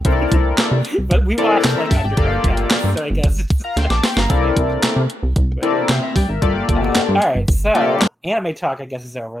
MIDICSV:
0, 0, Header, 1, 4, 480
1, 0, Start_track
1, 0, Tempo, 530973
1, 46, Time_signature, 4, 2, 24, 8
1, 7300, End_track
2, 0, Start_track
2, 0, Title_t, "Analog polysynth"
2, 0, Program_c, 0, 90
2, 46, Note_on_c, 0, 60, 81
2, 48, Note_on_c, 0, 64, 87
2, 49, Note_on_c, 0, 69, 88
2, 50, Note_on_c, 0, 70, 84
2, 52, Note_on_c, 0, 72, 75
2, 107, Note_off_c, 0, 72, 0
2, 110, Note_on_c, 0, 74, 97
2, 699, Note_off_c, 0, 60, 0
2, 700, Note_off_c, 0, 64, 0
2, 700, Note_off_c, 0, 69, 0
2, 701, Note_off_c, 0, 70, 0
2, 731, Note_off_c, 0, 74, 0
2, 1244, Note_on_c, 0, 60, 92
2, 1246, Note_on_c, 0, 64, 78
2, 1248, Note_on_c, 0, 69, 86
2, 1249, Note_on_c, 0, 70, 77
2, 1251, Note_on_c, 0, 74, 98
2, 1480, Note_off_c, 0, 74, 0
2, 1485, Note_on_c, 0, 79, 66
2, 1491, Note_on_c, 0, 74, 60
2, 1600, Note_off_c, 0, 79, 0
2, 1603, Note_off_c, 0, 74, 0
2, 1605, Note_on_c, 0, 82, 70
2, 1611, Note_on_c, 0, 76, 60
2, 1720, Note_off_c, 0, 82, 0
2, 1723, Note_off_c, 0, 76, 0
2, 1727, Note_on_c, 0, 81, 63
2, 1733, Note_on_c, 0, 76, 60
2, 1735, Note_off_c, 0, 60, 0
2, 1735, Note_off_c, 0, 64, 0
2, 1736, Note_off_c, 0, 69, 0
2, 1737, Note_off_c, 0, 70, 0
2, 1841, Note_off_c, 0, 81, 0
2, 1844, Note_off_c, 0, 76, 0
2, 1846, Note_on_c, 0, 79, 57
2, 1852, Note_on_c, 0, 74, 49
2, 1957, Note_off_c, 0, 74, 0
2, 1961, Note_on_c, 0, 58, 88
2, 1961, Note_on_c, 0, 65, 88
2, 1965, Note_on_c, 0, 67, 78
2, 1967, Note_on_c, 0, 69, 76
2, 1968, Note_on_c, 0, 74, 89
2, 2074, Note_off_c, 0, 79, 0
2, 2616, Note_off_c, 0, 58, 0
2, 2616, Note_off_c, 0, 65, 0
2, 2618, Note_off_c, 0, 67, 0
2, 2619, Note_off_c, 0, 69, 0
2, 2620, Note_off_c, 0, 74, 0
2, 3290, Note_on_c, 0, 82, 75
2, 3295, Note_on_c, 0, 77, 54
2, 3402, Note_off_c, 0, 82, 0
2, 3405, Note_off_c, 0, 77, 0
2, 3409, Note_on_c, 0, 84, 79
2, 3413, Note_on_c, 0, 79, 61
2, 3521, Note_off_c, 0, 84, 0
2, 3524, Note_off_c, 0, 79, 0
2, 3529, Note_on_c, 0, 86, 81
2, 3535, Note_on_c, 0, 81, 59
2, 3642, Note_off_c, 0, 86, 0
2, 3645, Note_off_c, 0, 81, 0
2, 3651, Note_on_c, 0, 84, 70
2, 3655, Note_on_c, 0, 79, 56
2, 3763, Note_off_c, 0, 84, 0
2, 3765, Note_off_c, 0, 79, 0
2, 3768, Note_on_c, 0, 82, 58
2, 3774, Note_on_c, 0, 77, 49
2, 3883, Note_on_c, 0, 60, 83
2, 3885, Note_on_c, 0, 64, 81
2, 3887, Note_on_c, 0, 69, 80
2, 3888, Note_on_c, 0, 70, 87
2, 3890, Note_on_c, 0, 74, 103
2, 3995, Note_off_c, 0, 82, 0
2, 3998, Note_off_c, 0, 77, 0
2, 4538, Note_off_c, 0, 60, 0
2, 4538, Note_off_c, 0, 64, 0
2, 4539, Note_off_c, 0, 69, 0
2, 4540, Note_off_c, 0, 70, 0
2, 4541, Note_off_c, 0, 74, 0
2, 5083, Note_on_c, 0, 60, 88
2, 5085, Note_on_c, 0, 64, 78
2, 5087, Note_on_c, 0, 69, 76
2, 5089, Note_on_c, 0, 70, 82
2, 5089, Note_on_c, 0, 74, 104
2, 5326, Note_off_c, 0, 69, 0
2, 5326, Note_on_c, 0, 84, 67
2, 5327, Note_off_c, 0, 70, 0
2, 5328, Note_off_c, 0, 74, 0
2, 5332, Note_on_c, 0, 79, 59
2, 5440, Note_off_c, 0, 84, 0
2, 5443, Note_off_c, 0, 79, 0
2, 5446, Note_on_c, 0, 82, 73
2, 5452, Note_on_c, 0, 76, 61
2, 5560, Note_off_c, 0, 82, 0
2, 5563, Note_off_c, 0, 76, 0
2, 5567, Note_on_c, 0, 79, 70
2, 5571, Note_on_c, 0, 74, 55
2, 5574, Note_off_c, 0, 60, 0
2, 5575, Note_off_c, 0, 64, 0
2, 5680, Note_off_c, 0, 79, 0
2, 5683, Note_off_c, 0, 74, 0
2, 5686, Note_on_c, 0, 76, 51
2, 5690, Note_on_c, 0, 70, 49
2, 5799, Note_on_c, 0, 58, 89
2, 5801, Note_on_c, 0, 65, 82
2, 5804, Note_on_c, 0, 67, 80
2, 5806, Note_on_c, 0, 69, 86
2, 5808, Note_on_c, 0, 74, 108
2, 5914, Note_off_c, 0, 76, 0
2, 5916, Note_off_c, 0, 70, 0
2, 6455, Note_off_c, 0, 58, 0
2, 6456, Note_off_c, 0, 65, 0
2, 6458, Note_off_c, 0, 67, 0
2, 6459, Note_off_c, 0, 69, 0
2, 6460, Note_off_c, 0, 74, 0
2, 7005, Note_on_c, 0, 58, 98
2, 7006, Note_on_c, 0, 65, 89
2, 7009, Note_on_c, 0, 67, 85
2, 7009, Note_on_c, 0, 69, 87
2, 7012, Note_on_c, 0, 74, 94
2, 7300, Note_off_c, 0, 58, 0
2, 7300, Note_off_c, 0, 65, 0
2, 7300, Note_off_c, 0, 67, 0
2, 7300, Note_off_c, 0, 69, 0
2, 7300, Note_off_c, 0, 74, 0
2, 7300, End_track
3, 0, Start_track
3, 0, Title_t, "Analog synth bass"
3, 0, Program_c, 1, 38
3, 45, Note_on_c, 1, 36, 113
3, 240, Note_off_c, 1, 36, 0
3, 286, Note_on_c, 1, 36, 102
3, 481, Note_off_c, 1, 36, 0
3, 526, Note_on_c, 1, 48, 47
3, 574, Note_off_c, 1, 48, 0
3, 646, Note_on_c, 1, 48, 106
3, 743, Note_off_c, 1, 48, 0
3, 887, Note_on_c, 1, 36, 86
3, 984, Note_off_c, 1, 36, 0
3, 1005, Note_on_c, 1, 36, 100
3, 1200, Note_off_c, 1, 36, 0
3, 1488, Note_on_c, 1, 48, 106
3, 1584, Note_off_c, 1, 48, 0
3, 1725, Note_on_c, 1, 43, 91
3, 1823, Note_off_c, 1, 43, 0
3, 1846, Note_on_c, 1, 32, 96
3, 1944, Note_off_c, 1, 32, 0
3, 1965, Note_on_c, 1, 31, 107
3, 2160, Note_off_c, 1, 31, 0
3, 2207, Note_on_c, 1, 31, 104
3, 2401, Note_off_c, 1, 31, 0
3, 2566, Note_on_c, 1, 43, 86
3, 2663, Note_off_c, 1, 43, 0
3, 2803, Note_on_c, 1, 31, 97
3, 2902, Note_off_c, 1, 31, 0
3, 2926, Note_on_c, 1, 31, 96
3, 3121, Note_off_c, 1, 31, 0
3, 3404, Note_on_c, 1, 38, 102
3, 3502, Note_off_c, 1, 38, 0
3, 3525, Note_on_c, 1, 34, 92
3, 3623, Note_off_c, 1, 34, 0
3, 3765, Note_on_c, 1, 31, 100
3, 3863, Note_off_c, 1, 31, 0
3, 3887, Note_on_c, 1, 36, 119
3, 4081, Note_off_c, 1, 36, 0
3, 4127, Note_on_c, 1, 36, 108
3, 4322, Note_off_c, 1, 36, 0
3, 4367, Note_on_c, 1, 48, 48
3, 4414, Note_off_c, 1, 48, 0
3, 4487, Note_on_c, 1, 48, 107
3, 4584, Note_off_c, 1, 48, 0
3, 4726, Note_on_c, 1, 36, 83
3, 4823, Note_off_c, 1, 36, 0
3, 4846, Note_on_c, 1, 36, 96
3, 5041, Note_off_c, 1, 36, 0
3, 5325, Note_on_c, 1, 48, 108
3, 5423, Note_off_c, 1, 48, 0
3, 5566, Note_on_c, 1, 43, 99
3, 5663, Note_off_c, 1, 43, 0
3, 5685, Note_on_c, 1, 32, 94
3, 5783, Note_off_c, 1, 32, 0
3, 5806, Note_on_c, 1, 31, 113
3, 6001, Note_off_c, 1, 31, 0
3, 6046, Note_on_c, 1, 31, 104
3, 6241, Note_off_c, 1, 31, 0
3, 6286, Note_on_c, 1, 43, 49
3, 6334, Note_off_c, 1, 43, 0
3, 6407, Note_on_c, 1, 43, 118
3, 6504, Note_off_c, 1, 43, 0
3, 6646, Note_on_c, 1, 31, 85
3, 6743, Note_off_c, 1, 31, 0
3, 6765, Note_on_c, 1, 31, 105
3, 6960, Note_off_c, 1, 31, 0
3, 7246, Note_on_c, 1, 43, 117
3, 7300, Note_off_c, 1, 43, 0
3, 7300, End_track
4, 0, Start_track
4, 0, Title_t, "Drums"
4, 43, Note_on_c, 9, 42, 97
4, 45, Note_on_c, 9, 36, 127
4, 134, Note_off_c, 9, 42, 0
4, 136, Note_off_c, 9, 36, 0
4, 286, Note_on_c, 9, 36, 92
4, 287, Note_on_c, 9, 42, 91
4, 376, Note_off_c, 9, 36, 0
4, 377, Note_off_c, 9, 42, 0
4, 524, Note_on_c, 9, 42, 107
4, 526, Note_on_c, 9, 38, 127
4, 526, Note_on_c, 9, 39, 103
4, 614, Note_off_c, 9, 42, 0
4, 616, Note_off_c, 9, 38, 0
4, 616, Note_off_c, 9, 39, 0
4, 765, Note_on_c, 9, 42, 72
4, 856, Note_off_c, 9, 42, 0
4, 1003, Note_on_c, 9, 42, 80
4, 1005, Note_on_c, 9, 36, 123
4, 1093, Note_off_c, 9, 42, 0
4, 1096, Note_off_c, 9, 36, 0
4, 1246, Note_on_c, 9, 42, 70
4, 1336, Note_off_c, 9, 42, 0
4, 1486, Note_on_c, 9, 38, 127
4, 1486, Note_on_c, 9, 39, 99
4, 1486, Note_on_c, 9, 42, 93
4, 1576, Note_off_c, 9, 38, 0
4, 1576, Note_off_c, 9, 39, 0
4, 1577, Note_off_c, 9, 42, 0
4, 1726, Note_on_c, 9, 36, 108
4, 1728, Note_on_c, 9, 46, 77
4, 1816, Note_off_c, 9, 36, 0
4, 1818, Note_off_c, 9, 46, 0
4, 1963, Note_on_c, 9, 42, 87
4, 1966, Note_on_c, 9, 36, 127
4, 2054, Note_off_c, 9, 42, 0
4, 2056, Note_off_c, 9, 36, 0
4, 2207, Note_on_c, 9, 36, 91
4, 2208, Note_on_c, 9, 42, 79
4, 2297, Note_off_c, 9, 36, 0
4, 2298, Note_off_c, 9, 42, 0
4, 2326, Note_on_c, 9, 42, 55
4, 2416, Note_off_c, 9, 42, 0
4, 2445, Note_on_c, 9, 42, 103
4, 2446, Note_on_c, 9, 38, 127
4, 2446, Note_on_c, 9, 39, 105
4, 2535, Note_off_c, 9, 42, 0
4, 2537, Note_off_c, 9, 38, 0
4, 2537, Note_off_c, 9, 39, 0
4, 2687, Note_on_c, 9, 42, 71
4, 2778, Note_off_c, 9, 42, 0
4, 2925, Note_on_c, 9, 42, 84
4, 2927, Note_on_c, 9, 36, 126
4, 3015, Note_off_c, 9, 42, 0
4, 3017, Note_off_c, 9, 36, 0
4, 3168, Note_on_c, 9, 36, 103
4, 3168, Note_on_c, 9, 42, 66
4, 3258, Note_off_c, 9, 36, 0
4, 3258, Note_off_c, 9, 42, 0
4, 3407, Note_on_c, 9, 38, 64
4, 3408, Note_on_c, 9, 42, 90
4, 3498, Note_off_c, 9, 38, 0
4, 3499, Note_off_c, 9, 42, 0
4, 3527, Note_on_c, 9, 42, 52
4, 3528, Note_on_c, 9, 38, 65
4, 3617, Note_off_c, 9, 42, 0
4, 3618, Note_off_c, 9, 38, 0
4, 3648, Note_on_c, 9, 38, 108
4, 3650, Note_on_c, 9, 46, 80
4, 3738, Note_off_c, 9, 38, 0
4, 3741, Note_off_c, 9, 46, 0
4, 3768, Note_on_c, 9, 38, 98
4, 3858, Note_off_c, 9, 38, 0
4, 3886, Note_on_c, 9, 42, 97
4, 3887, Note_on_c, 9, 36, 127
4, 3976, Note_off_c, 9, 42, 0
4, 3977, Note_off_c, 9, 36, 0
4, 4127, Note_on_c, 9, 36, 94
4, 4128, Note_on_c, 9, 42, 87
4, 4218, Note_off_c, 9, 36, 0
4, 4219, Note_off_c, 9, 42, 0
4, 4367, Note_on_c, 9, 42, 103
4, 4369, Note_on_c, 9, 38, 127
4, 4369, Note_on_c, 9, 39, 102
4, 4457, Note_off_c, 9, 42, 0
4, 4459, Note_off_c, 9, 38, 0
4, 4459, Note_off_c, 9, 39, 0
4, 4608, Note_on_c, 9, 42, 68
4, 4698, Note_off_c, 9, 42, 0
4, 4845, Note_on_c, 9, 42, 83
4, 4847, Note_on_c, 9, 36, 127
4, 4936, Note_off_c, 9, 42, 0
4, 4937, Note_off_c, 9, 36, 0
4, 5088, Note_on_c, 9, 42, 67
4, 5179, Note_off_c, 9, 42, 0
4, 5327, Note_on_c, 9, 38, 118
4, 5327, Note_on_c, 9, 39, 95
4, 5327, Note_on_c, 9, 42, 86
4, 5417, Note_off_c, 9, 38, 0
4, 5417, Note_off_c, 9, 39, 0
4, 5418, Note_off_c, 9, 42, 0
4, 5566, Note_on_c, 9, 36, 108
4, 5569, Note_on_c, 9, 46, 82
4, 5656, Note_off_c, 9, 36, 0
4, 5659, Note_off_c, 9, 46, 0
4, 5805, Note_on_c, 9, 42, 96
4, 5806, Note_on_c, 9, 36, 127
4, 5895, Note_off_c, 9, 42, 0
4, 5896, Note_off_c, 9, 36, 0
4, 6046, Note_on_c, 9, 36, 99
4, 6047, Note_on_c, 9, 42, 84
4, 6137, Note_off_c, 9, 36, 0
4, 6137, Note_off_c, 9, 42, 0
4, 6284, Note_on_c, 9, 42, 109
4, 6286, Note_on_c, 9, 38, 124
4, 6286, Note_on_c, 9, 39, 102
4, 6375, Note_off_c, 9, 42, 0
4, 6377, Note_off_c, 9, 38, 0
4, 6377, Note_off_c, 9, 39, 0
4, 6525, Note_on_c, 9, 42, 76
4, 6615, Note_off_c, 9, 42, 0
4, 6763, Note_on_c, 9, 42, 84
4, 6765, Note_on_c, 9, 36, 124
4, 6854, Note_off_c, 9, 42, 0
4, 6855, Note_off_c, 9, 36, 0
4, 7006, Note_on_c, 9, 42, 67
4, 7096, Note_off_c, 9, 42, 0
4, 7247, Note_on_c, 9, 38, 120
4, 7247, Note_on_c, 9, 39, 107
4, 7248, Note_on_c, 9, 42, 89
4, 7300, Note_off_c, 9, 38, 0
4, 7300, Note_off_c, 9, 39, 0
4, 7300, Note_off_c, 9, 42, 0
4, 7300, End_track
0, 0, End_of_file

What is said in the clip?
but we watch like undercard tags, so I guess it's, it's the same shit. But you know, uh, all right. So anime talk, I guess, is over.